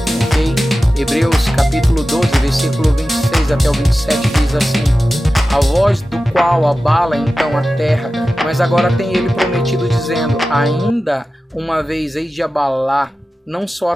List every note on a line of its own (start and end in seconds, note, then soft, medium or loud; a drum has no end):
0.00 5.83 F3 medium
0.00 5.83 A#3 medium
0.00 1.82 A#4 medium
0.07 0.18 A#3 medium
0.07 snare soft
0.07 open hi-hat loud
0.07 open hi-hat medium
0.07 tambourine medium
0.21 0.25 A#2 loud
0.21 snare soft
0.21 closed hi-hat soft
0.21 tambourine soft
0.32 kick loud
0.32 snare loud
0.32 clap loud
0.32 closed hi-hat medium
0.32 tambourine soft
0.46 0.73 C3 medium
0.46 closed hi-hat soft
0.46 tambourine soft
0.57 snare medium
0.57 closed hi-hat medium
0.57 open hi-hat loud
0.57 tambourine medium
0.71 0.81 A#2 medium
0.71 snare medium
0.71 closed hi-hat soft
0.71 tambourine soft
0.82 0.90 A#2 loud
0.82 kick loud
0.82 closed hi-hat medium
0.82 tambourine soft
0.96 closed hi-hat soft
0.96 tambourine soft
1.08 1.19 A#3 medium
1.08 closed hi-hat medium
1.08 open hi-hat loud
1.08 tambourine medium
1.21 1.25 A#2 loud
1.21 closed hi-hat soft
1.21 tambourine soft
1.32 kick loud
1.32 snare loud
1.32 clap loud
1.32 closed hi-hat medium
1.32 tambourine soft
1.47 1.73 C3 medium
1.47 snare soft
1.47 clap soft
1.47 closed hi-hat soft
1.58 1.67 F5 medium
1.58 kick medium
1.58 closed hi-hat medium
1.58 open hi-hat loud
1.58 tambourine medium
1.72 1.81 A#2 medium
1.72 1.79 F5 medium
1.72 closed hi-hat soft
1.72 tambourine soft
1.83 1.91 A#2 loud
1.83 5.86 C#5 medium
1.83 kick loud
1.83 closed hi-hat medium
1.83 tambourine soft
1.97 closed hi-hat soft
1.97 tambourine soft
2.09 2.20 A#3 medium
2.09 closed hi-hat medium
2.09 open hi-hat loud
2.09 tambourine medium
2.22 2.26 A#2 loud
2.22 snare soft
2.22 closed hi-hat soft
2.22 tambourine soft
2.34 kick loud
2.34 snare loud
2.34 clap loud
2.34 closed hi-hat medium
2.34 tambourine soft
2.48 2.74 C3 medium
2.48 closed hi-hat soft
2.48 tambourine soft
2.59 closed hi-hat medium
2.59 open hi-hat loud
2.59 tambourine medium
2.73 2.82 A#2 medium
2.73 closed hi-hat soft
2.73 tambourine soft
2.84 2.92 A#2 loud
2.84 kick loud
2.84 closed hi-hat medium
2.84 tambourine soft
2.98 closed hi-hat soft
2.98 tambourine soft
3.09 3.21 A#3 medium
3.09 snare soft
3.09 closed hi-hat medium
3.09 open hi-hat loud
3.09 tambourine medium
3.23 3.27 A#2 loud
3.23 closed hi-hat soft
3.23 tambourine soft
3.34 kick loud
3.34 snare loud
3.34 clap loud
3.34 closed hi-hat medium
3.34 tambourine soft
3.48 3.75 C3 medium
3.48 closed hi-hat soft
3.60 kick medium
3.60 closed hi-hat medium
3.60 open hi-hat loud
3.60 tambourine medium
3.74 3.83 A#2 medium
3.74 snare soft
3.74 closed hi-hat soft
3.74 tambourine soft
3.85 3.93 A#2 loud
3.85 kick loud
3.85 closed hi-hat medium
3.85 tambourine soft
3.99 closed hi-hat soft
3.99 tambourine soft
4.10 4.22 A#3 medium
4.10 snare soft
4.10 open hi-hat medium
4.10 open hi-hat loud
4.10 tambourine medium
4.24 4.28 A#2 loud
4.24 snare soft
4.24 closed hi-hat soft
4.24 tambourine soft
4.36 kick loud
4.36 snare loud
4.36 clap loud
4.36 closed hi-hat medium
4.36 tambourine soft
4.49 4.76 C3 medium
4.49 closed hi-hat soft
4.49 tambourine soft
4.60 snare medium
4.60 closed hi-hat medium
4.60 open hi-hat loud
4.60 tambourine medium
4.75 4.84 A#2 medium
4.75 snare medium
4.75 closed hi-hat soft
4.75 tambourine soft
4.86 5.13 A#2 loud
4.86 kick loud
4.86 closed hi-hat medium
4.86 tambourine soft
5.00 closed hi-hat soft
5.00 tambourine soft
5.11 5.19 D#3 loud
5.11 closed hi-hat medium
5.11 open hi-hat loud
5.11 tambourine medium
5.25 5.29 D#3 loud
5.25 kick medium
5.25 closed hi-hat soft
5.25 tambourine soft
5.36 kick loud
5.36 snare loud
5.36 clap loud
5.36 closed hi-hat medium
5.36 tambourine soft
5.50 5.54 A#1 medium
5.50 snare soft
5.50 clap soft
5.50 closed hi-hat soft
5.50 tambourine soft
5.62 kick medium
5.62 closed hi-hat medium
5.62 open hi-hat loud
5.62 tambourine medium
5.75 5.82 A#2 medium
5.75 closed hi-hat soft
5.75 tambourine soft
5.87 5.94 A#2 loud
5.87 10.90 F3 medium
5.87 10.90 A#3 medium
5.87 10.90 A#4 medium
5.87 tambourine soft
6.01 tambourine soft
6.12 6.23 A#3 medium
6.12 tambourine medium
6.26 6.30 A#2 loud
6.26 tambourine soft
6.37 clap loud
6.37 tambourine soft
6.42 10.90 F5 medium
6.51 6.78 C3 medium
6.51 tambourine soft
6.62 tambourine medium
6.76 6.86 A#2 medium
6.76 tambourine soft
6.88 6.95 A#2 loud
6.88 tambourine soft
7.01 tambourine soft
7.13 7.24 A#3 medium
7.13 tambourine medium
7.27 7.30 A#2 loud
7.27 tambourine soft
7.36 10.90 C6 medium
7.36 clap loud
7.36 tambourine soft
7.52 7.78 C3 medium
7.52 7.59 C#5 medium
7.63 7.72 C#5 medium
7.63 tambourine medium
7.77 7.86 A#2 medium
7.77 tambourine soft
7.88 7.96 A#2 loud
7.88 tambourine soft
8.02 tambourine soft
8.14 8.25 A#3 medium
8.14 tambourine medium
8.27 8.31 A#2 loud
8.27 tambourine soft
8.39 clap loud
8.39 tambourine soft
8.53 8.79 C3 medium
8.53 tambourine soft
8.64 tambourine medium
8.78 8.87 A#2 medium
8.78 snare medium
8.78 tambourine soft
8.89 8.97 A#2 loud
8.89 tambourine soft
9.03 tambourine soft
9.15 9.26 A#3 medium
9.15 snare medium
9.15 tambourine medium
9.28 9.32 A#2 loud
9.28 tambourine soft
9.40 clap loud
9.40 tambourine soft
9.53 9.80 C3 medium
9.53 clap soft
9.53 tambourine soft
9.65 tambourine medium
9.79 9.88 A#2 medium
9.79 tambourine soft
9.90 9.98 A#2 loud
9.90 tambourine soft
10.04 tambourine soft
10.15 10.27 A#3 medium
10.15 tambourine medium
10.29 10.33 A#2 loud
10.29 tambourine soft
10.41 clap loud
10.41 tambourine soft
10.54 10.81 C3 medium
10.54 tambourine soft
10.66 tambourine medium
10.80 10.89 A#2 medium
10.80 tambourine soft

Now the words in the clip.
ok? Hebreus capítulo 12, versículo 26 até o 27 diz assim: A voz do qual abala então a terra, mas agora tem ele prometido, dizendo: Ainda uma vez hei de abalar não só a